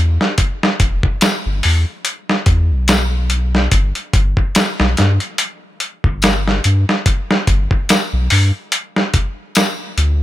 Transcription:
0.00 sub bass E2
0.21 snare
0.38 kick, closed hi-hat
0.63 snare
0.80 sub bass E1, kick, closed hi-hat
1.03 kick
1.21 snare, closed hi-hat, tambourine
1.46 sub bass G1
1.63 sub bass E2, open hi-hat
2.05 closed hi-hat
2.29 snare
2.46 sub bass E2, kick, closed hi-hat
2.71 sub bass B1
2.88 snare, closed hi-hat, tambourine
3.30 closed hi-hat
3.55 snare
3.72 sub bass G1, kick, closed hi-hat
3.95 closed hi-hat
4.13 sub bass G1, kick, closed hi-hat
4.37 kick
4.55 snare, closed hi-hat, tambourine
4.80 sub bass B1, snare
4.97 sub bass G2, snare, closed hi-hat
5.20 closed hi-hat
5.38 closed hi-hat
5.80 closed hi-hat
6.04 sub bass G1, kick
6.22 snare, closed hi-hat, tambourine
6.48 snare
6.64 sub bass G2, closed hi-hat
6.89 snare
7.06 kick, closed hi-hat
7.31 snare
7.47 sub bass G1, kick, closed hi-hat
7.71 kick
7.89 snare, closed hi-hat, tambourine
8.13 sub bass B1
8.30 sub bass G2, open hi-hat
8.72 closed hi-hat
8.96 snare
9.14 kick, closed hi-hat
9.55 snare, closed hi-hat, tambourine
9.98 sub bass D2, closed hi-hat

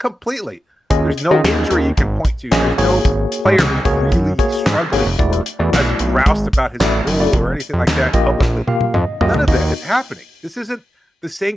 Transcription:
0.90 analog synth bass D#2, tine electric piano C#4 F4 G#4 D#5, kick, closed hi-hat
1.18 closed hi-hat
1.30 analog synth bass D#3, tine electric piano C#4 F4 G#4 D#5
1.44 analog synth bass D#2, snare, clap, closed hi-hat
1.71 analog synth bass D#2, closed hi-hat
1.97 analog synth bass G#1, kick, closed hi-hat
2.25 kick, closed hi-hat
2.51 analog synth bass A#1, tine electric piano C#4 F4 G#4 D#5, snare, clap, closed hi-hat
2.78 analog synth bass G#1, tine electric piano A#3 F#4 G#4 C#5, open hi-hat
3.05 analog synth bass G#1, kick, closed hi-hat
3.32 closed hi-hat
3.45 analog synth bass G#2
3.58 analog synth bass C#2, snare, clap, closed hi-hat
3.85 analog synth bass C#2, tine electric piano A#3 F#4 G#4 C#5, kick, closed hi-hat
4.12 analog synth bass F#2, kick, closed hi-hat
4.38 tine electric piano A#3 F#4 G#4 C#5, kick, closed hi-hat
4.52 closed hi-hat
4.66 analog synth bass G#2, snare, clap, closed hi-hat
4.92 analog synth bass G#1, tine electric piano A#3 F#4 G#4 C#5, open hi-hat
5.06 analog synth bass F1
5.18 analog synth bass E1, tine electric piano A3 E4 F#4 D5, kick, closed hi-hat
5.33 closed hi-hat
5.46 closed hi-hat
5.59 analog synth bass E2, tine electric piano A3 E4 F#4 D5
5.73 analog synth bass B1, snare, clap, closed hi-hat
5.99 analog synth bass B1, closed hi-hat
6.26 analog synth bass G#1, kick, closed hi-hat
6.53 kick, closed hi-hat
6.80 analog synth bass A1, tine electric piano A3 E4 F#4 D5, snare, clap, closed hi-hat
7.07 analog synth bass F#1, open hi-hat
7.20 tine electric piano A3 E4 F#4 D5
7.33 analog synth bass F1, kick, closed hi-hat
7.60 closed hi-hat
7.74 analog synth bass F2
7.87 analog synth bass D#2, snare, clap, closed hi-hat
8.13 analog synth bass A#1, tine electric piano A#3 F4 G4 D#5, kick, closed hi-hat
8.40 analog synth bass A#1, kick, snare
8.67 tine electric piano A#3 F4 G4 F5, high tom
8.81 high tom
8.94 analog synth bass F2, tine electric piano D#5, mid tom
9.21 analog synth bass F#2, tine electric piano A#3 F4 G4 D#5, floor tom
9.34 analog synth bass D2, floor tom
9.48 analog synth bass D#2, tine electric piano A#3 D#4 F#4 D#5, kick, open hi-hat

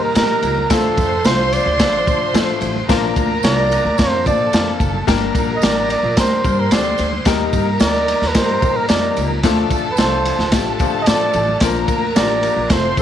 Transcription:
Already playing: violin section A#4 A#5
0.04 flugelhorn A#4
0.15 upright bass A#2, grand piano G3 A#3 D#4 G4 A4, flugelhorn A#4, snare, ride, tambourine, high conga
0.22 grand piano A#4
0.42 upright bass C#2, ride, tambourine
0.58 high conga
0.70 upright bass D2, grand piano F3 A3 D4 F4 A4, flugelhorn A4, violin section C5 C6, kick, snare, ride, tambourine, muted conga
0.97 upright bass F2, kick, ride, tambourine, muted conga
1.24 upright bass C2, grand piano F3 A3 D4 F4 A4, flugelhorn C5, snare, ride, tambourine, high conga
1.53 flugelhorn D5, ride, tambourine, muted conga
1.66 upright bass D2
1.79 upright bass A1, grand piano F3 A3 D4 F4 A4, kick, snare, ride, tambourine
2.07 upright bass D3, grand piano F3 A3 D4 F4 C5, kick, ride, tambourine
2.34 upright bass A2, grand piano F3 A3 D4 F4 A4, snare, ride, tambourine, high conga
2.61 upright bass A1, ride, tambourine
2.76 high conga
2.89 upright bass A#1, grand piano F3 A#3 D4 F4 A#4, violin section A#4 A#5, kick, snare, ride, tambourine, muted conga
3.16 upright bass D2, kick, ride, tambourine, muted conga
3.43 upright bass C2, grand piano F3 A#3 D4 F4 A#4, flugelhorn D5, snare, ride, tambourine, high conga
3.71 ride, tambourine, muted conga
3.85 upright bass D2
3.98 upright bass F2, grand piano F3 A#3 D4 F4 A#4, flugelhorn C5, kick, snare, ride, tambourine
4.26 upright bass A#2, grand piano F3 A#3 D4 F4 C5, violin section A4 A5, flugelhorn D5, kick, ride, tambourine, muted conga, low conga
4.53 upright bass F2, grand piano F3 A#3 D4 F4 A#4, snare, ride, tambourine, high conga
4.80 upright bass F#1, kick, ride, tambourine
4.94 high conga
5.07 upright bass G1, grand piano G3 A#3 D4 G4 A#4, violin section A#4 A#5, kick, snare, ride, tambourine, muted conga
5.35 upright bass A#1, kick, ride, tambourine, muted conga
5.56 flugelhorn D#5
5.62 upright bass A1, grand piano G3 A#3 D4 G4 A#4, flugelhorn D5, snare, ride, tambourine, high conga
5.90 flugelhorn D5, ride, tambourine, muted conga
6.03 upright bass A#1
6.17 upright bass D2, grand piano G3 A#3 D4 G4 A#4, flugelhorn C5, kick, snare, ride, tambourine
6.44 upright bass G2, grand piano G3 A#3 D4 G4 A#4, violin section C5 C6, kick, ride, tambourine, muted conga
6.60 flugelhorn A#4
6.71 upright bass D2, grand piano G3 A#3 D4 G4 A4, flugelhorn D5, snare, ride, tambourine, high conga
6.98 upright bass D2, ride, tambourine
7.13 high conga
7.25 upright bass D#2, grand piano G3 A#3 D#4 G4 A#4, violin section A#4 A#5, kick, snare, ride, tambourine, muted conga
7.53 upright bass G2, kick, ride, tambourine, muted conga
7.80 upright bass D2, grand piano G3 A#3 D#4 G4 A#4, flugelhorn D5, snare, ride, tambourine, high conga
8.08 ride, tambourine, muted conga
8.22 upright bass D#2, snare
8.27 flugelhorn B4
8.34 upright bass G2, grand piano G3 A#3 D#4 G4 A#4, flugelhorn C5, kick, snare, ride, tambourine
8.62 upright bass A#2, grand piano G3 A#3 D#4 G4 C5, kick, ride, tambourine, muted conga, low conga
8.76 flugelhorn A#4
8.88 upright bass F2, grand piano G3 A#3 D#4 G4 A#4, flugelhorn D5, snare, ride, tambourine, high conga
9.16 upright bass C#2, ride, tambourine
9.31 high conga
9.43 upright bass D2, grand piano F3 A3 D4 F4 A4, violin section A4 A5, kick, snare, ride, tambourine, muted conga
9.70 upright bass F2, kick, ride, tambourine, muted conga
9.91 flugelhorn B4
9.97 upright bass C2, grand piano F3 A3 D4 D#4 A4, flugelhorn C5, snare, ride, tambourine, high conga
10.06 grand piano F4
10.25 ride, tambourine, muted conga
10.39 upright bass D2, snare
10.52 upright bass A1, grand piano F3 A3 D4 F4 G4, violin section A4 A5, kick, snare, ride, tambourine
10.79 upright bass D3, grand piano F3 A3 D4 F4 G4, kick, ride, tambourine
11.02 flugelhorn D#5
11.06 upright bass A2, grand piano F3 A3 D4 F4 A4, flugelhorn D5, snare, ride, tambourine, high conga
11.33 upright bass A1, ride, tambourine
11.48 high conga
11.60 upright bass A#1, grand piano F3 A#3 D4 F4 A#4, violin section A#4 A#5, kick, snare, ride, tambourine
11.88 upright bass D2, kick, ride, tambourine, muted conga
12.16 upright bass A1, grand piano F3 A#3 D4 F4 G4, flugelhorn D5, snare, ride, tambourine, high conga
12.43 ride, tambourine, muted conga
12.56 upright bass A#1
12.70 upright bass F1, grand piano F3 A3 C4 F4 A4, violin section C5 C6, flugelhorn C5, kick, snare, ride, tambourine
12.97 upright bass F2, grand piano F3 A3 C4 F4 A4, kick, ride, tambourine, muted conga, low conga

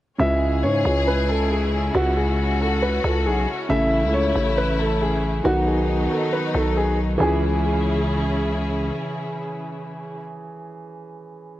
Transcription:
0.18 808-style bass C#2, grand piano C#3 G#3 E4 E5, string section C#3 C#4 E4 G#4
0.63 808-style bass G#2, grand piano C#5
0.85 808-style bass C#2
1.08 grand piano B4
1.29 grand piano A4
1.50 grand piano G#4
1.95 808-style bass C#2, grand piano F#4, string section F#4
2.16 grand piano G#4
2.61 grand piano A4
2.82 grand piano B4
3.04 808-style bass C#2, grand piano A4
3.26 808-style bass B1, grand piano G#4
3.69 808-style bass A1, grand piano C#3 A3 E4 E5, string section A3 E4
4.03 808-style bass C#2
4.14 grand piano C#5
4.36 808-style bass A1
4.57 grand piano B4
4.79 grand piano A4
5.01 grand piano G#4
5.44 808-style bass B1, grand piano D#3 B3 F#4, string section F#3 B3 D#4
5.67 grand piano G#4
6.11 grand piano A4
6.33 grand piano B4
6.54 808-style bass B1, grand piano A4
6.77 grand piano G#4
7.18 808-style bass C#2, string section C#3 C#4 E4 G#4, grand piano E3 C#4 G#4
7.23 grand piano G#4

